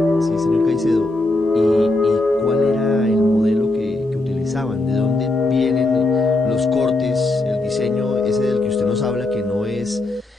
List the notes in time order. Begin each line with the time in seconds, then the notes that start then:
Already playing: E3 E4 G4 D5
0.50 A3
0.83 G#4
1.17 C#5
3.77 C3
3.97 C4
4.20 A#4
4.58 D#5
7.05 G#3
7.13 G#4
7.18 B4